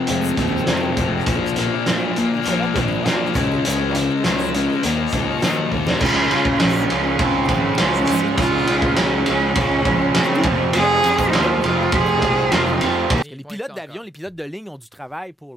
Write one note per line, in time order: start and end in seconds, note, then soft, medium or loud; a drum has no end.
0.00 0.37 F2 medium
0.00 0.97 C3 medium
0.00 0.37 C4 medium
0.07 0.29 F1 medium
0.07 0.38 F2 medium
0.07 0.38 C3 medium
0.07 0.40 F3 loud
0.07 0.67 G#3 medium
0.07 closed hi-hat medium
0.37 0.58 D#2 medium
0.37 0.67 F2 medium
0.37 0.68 C3 medium
0.37 0.69 F3 medium
0.37 1.27 C4 medium
0.37 kick medium
0.37 closed hi-hat medium
0.67 0.97 F2 medium
0.67 0.89 F2 medium
0.67 0.98 C3 medium
0.67 0.99 F3 medium
0.67 1.27 G#3 medium
0.67 snare medium
0.67 closed hi-hat medium
0.97 1.18 F1 medium
0.97 1.26 F2 medium
0.97 1.27 C3 medium
0.97 1.26 C3 medium
0.97 1.28 F3 medium
0.97 kick medium
0.97 closed hi-hat medium
1.26 1.68 A#1 medium
1.26 2.16 A#2 medium
1.26 1.56 A#2 medium
1.26 1.57 F3 medium
1.26 1.58 A#3 medium
1.26 kick loud
1.26 closed hi-hat medium
1.56 1.86 A#2 medium
1.56 1.87 F3 medium
1.56 1.87 A#3 medium
1.56 2.75 D4 medium
1.56 closed hi-hat medium
1.86 2.17 A#2 medium
1.86 2.28 A#2 medium
1.86 2.17 F3 medium
1.86 2.17 A#3 medium
1.86 snare loud
1.86 closed hi-hat medium
2.16 3.35 A#2 medium
2.16 2.46 A#2 medium
2.16 2.46 F3 medium
2.16 2.47 A#3 medium
2.16 closed hi-hat medium
2.45 2.67 A#1 medium
2.45 2.75 A#2 medium
2.45 2.76 F3 medium
2.45 3.04 A#3 medium
2.45 2.77 A#3 loud
2.45 closed hi-hat medium
2.75 2.96 G#1 medium
2.75 3.05 A#2 medium
2.75 3.06 F3 medium
2.75 3.06 A#3 medium
2.75 3.36 D4 medium
2.75 kick medium
2.75 closed hi-hat medium
3.05 3.26 A#2 medium
3.05 3.34 A#2 medium
3.05 3.34 F3 medium
3.05 3.35 A#3 medium
3.05 3.34 A#3 medium
3.05 snare loud
3.05 closed hi-hat medium
3.35 3.56 C#2 medium
3.35 3.64 C#3 medium
3.35 3.65 C#3 medium
3.35 3.65 G#3 medium
3.35 3.66 C#4 loud
3.35 kick loud
3.35 closed hi-hat medium
3.65 4.07 C#2 medium
3.65 4.53 C#3 medium
3.65 3.94 C#3 medium
3.65 3.95 G#3 medium
3.65 3.95 C#4 medium
3.65 closed hi-hat medium
3.94 4.24 C#3 medium
3.94 4.25 G#3 medium
3.94 4.84 C#4 medium
3.94 4.25 C#4 medium
3.94 closed hi-hat medium
4.24 4.66 C#2 medium
4.24 4.53 C#3 medium
4.24 4.84 G#3 medium
4.24 4.54 G#3 medium
4.24 4.54 C#4 medium
4.24 snare loud
4.24 closed hi-hat medium
4.54 4.82 C#3 medium
4.54 4.82 G#3 medium
4.54 4.82 C#4 medium
4.54 closed hi-hat medium
4.83 5.04 D#2 medium
4.83 5.71 D#3 medium
4.83 5.12 D#3 medium
4.83 5.13 A#3 medium
4.83 5.14 D#4 medium
4.83 closed hi-hat medium
5.12 5.33 C#2 medium
5.12 5.42 D#3 medium
5.12 5.42 A#3 medium
5.12 6.02 D#4 medium
5.12 5.43 D#4 medium
5.12 kick medium
5.12 closed hi-hat medium
5.42 5.63 D#3 medium
5.42 5.71 D#3 medium
5.42 6.02 A#3 medium
5.42 5.71 A#3 medium
5.42 5.72 D#4 medium
5.42 snare loud
5.42 closed hi-hat medium
5.72 5.93 D#2 medium
5.72 6.00 D#3 medium
5.72 6.01 D#3 medium
5.72 6.01 A#3 medium
5.72 6.01 D#4 medium
5.72 kick medium
5.87 snare medium
6.00 6.25 C#2 medium
6.00 6.30 C#3 medium
6.00 6.31 C#3 loud
6.00 6.32 G#3 medium
6.00 6.32 C#4 loud
6.00 6.62 F4 medium
6.00 kick loud
6.00 crash loud
6.31 7.77 C#3 medium
6.31 6.61 C#3 medium
6.31 6.55 C#3 medium
6.31 6.62 G#3 medium
6.31 6.62 C#4 medium
6.31 ride medium
6.45 kick medium
6.60 6.85 A#1 medium
6.60 6.90 C#3 medium
6.60 7.49 F3 medium
6.60 6.91 G#3 loud
6.60 6.89 C#4 medium
6.60 6.91 C#4 loud
6.60 snare loud
6.60 ride medium
6.89 7.14 C#2 medium
6.89 7.20 C#3 medium
6.89 9.27 G#3 medium
6.89 7.21 G#3 medium
6.89 7.22 C#4 medium
6.89 7.21 C#4 medium
6.89 ride medium
7.19 7.43 C#2 medium
7.19 7.49 C#3 medium
7.19 7.50 G#3 medium
7.19 7.80 C4 medium
7.19 7.50 C#4 medium
7.19 kick loud
7.19 ride medium
7.49 7.73 G#1 medium
7.49 7.78 C#3 medium
7.49 8.08 F3 medium
7.49 7.80 G#3 medium
7.49 7.80 C#4 loud
7.49 kick medium
7.49 ride medium
7.78 8.03 C#2 medium
7.78 8.37 C#3 medium
7.78 8.08 C#3 medium
7.78 8.09 G#3 medium
7.78 8.24 C#4 medium
7.78 8.09 C#4 medium
7.78 snare loud
7.78 ride medium
8.07 8.33 G#2 medium
8.07 8.38 C#3 medium
8.07 8.97 F3 medium
8.07 8.40 G#3 medium
8.07 8.39 C#4 medium
8.07 ride medium
8.38 8.62 C#2 medium
8.38 8.67 C#3 medium
8.38 8.69 G#3 medium
8.38 8.69 C#4 loud
8.38 8.99 F4 loud
8.38 kick loud
8.38 ride medium
8.67 8.92 C#2 medium
8.67 10.16 C#3 medium
8.67 8.97 C#3 medium
8.67 8.99 G#3 medium
8.67 8.99 C#4 loud
8.67 ride medium
8.82 kick medium
8.96 9.22 C#2 medium
8.96 9.27 C#3 medium
8.96 9.86 F3 medium
8.96 9.28 G#3 loud
8.96 9.27 C#4 medium
8.96 9.28 C#4 loud
8.96 snare loud
8.96 ride medium
9.26 9.51 C#2 medium
9.26 9.56 C#3 medium
9.26 10.45 G#3 medium
9.26 9.56 G#3 medium
9.26 9.55 C#4 medium
9.26 9.57 C#4 medium
9.26 ride medium
9.55 9.80 C#2 medium
9.55 9.85 C#3 medium
9.55 9.86 G#3 medium
9.55 10.45 C#4 medium
9.55 10.12 C#4 loud
9.55 9.86 C#4 medium
9.55 kick loud
9.55 ride medium
9.85 10.09 C#2 medium
9.85 10.15 C#3 medium
9.85 10.46 F3 medium
9.85 10.15 G#3 medium
9.85 10.16 C#4 loud
9.85 kick medium
9.85 ride medium
10.14 10.44 C#3 medium
10.14 10.40 C#3 medium
10.14 10.46 C#3 medium
10.14 10.44 G#3 medium
10.14 10.58 C4 loud
10.14 10.44 C#4 loud
10.14 snare loud
10.14 ride medium
10.43 10.69 F1 medium
10.43 10.75 F2 loud
10.43 10.75 F2 medium
10.43 10.75 C3 loud
10.43 10.76 F3 loud
10.43 kick loud
10.43 ride medium
10.73 10.98 F1 medium
10.73 11.04 F2 loud
10.73 11.04 C3 loud
10.73 11.05 F3 loud
10.73 11.31 G#4 loud
10.73 ride medium
11.04 11.28 F2 medium
11.04 11.33 F2 medium
11.04 11.34 C3 medium
11.04 11.34 F3 loud
11.04 ride medium
11.19 kick medium
11.29 11.38 D#4 medium
11.33 11.58 D#2 medium
11.33 11.63 F2 medium
11.33 11.64 C3 loud
11.33 11.64 F3 loud
11.33 11.64 F4 loud
11.33 snare loud
11.33 ride medium
11.63 11.87 F1 medium
11.63 11.93 F2 medium
11.63 11.93 C3 medium
11.63 11.93 F3 medium
11.63 11.97 F4 loud
11.63 ride medium
11.92 12.16 F1 medium
11.92 12.22 F2 medium
11.92 12.23 C3 medium
11.92 12.24 F3 medium
11.92 12.55 G#4 loud
11.92 kick loud
11.92 ride medium
12.22 12.46 C2 medium
12.22 12.51 F2 medium
12.22 12.52 C3 loud
12.22 12.53 F3 loud
12.22 kick medium
12.22 ride medium
12.52 12.75 F1 loud
12.52 12.80 F2 medium
12.52 12.81 C3 loud
12.52 12.81 F3 loud
12.52 12.75 F4 loud
12.52 snare loud
12.52 ride medium
12.75 12.83 D#4 medium
12.81 13.09 F2 medium
12.81 13.05 F2 medium
12.81 13.10 C3 medium
12.81 13.10 F3 medium
12.81 13.10 F4 medium
12.81 ride medium
13.10 13.22 D#2 medium
13.10 13.22 D#3 medium
13.10 13.22 A#3 loud
13.10 13.22 D#4 loud
13.10 13.22 G4 loud
13.10 kick loud
13.10 ride loud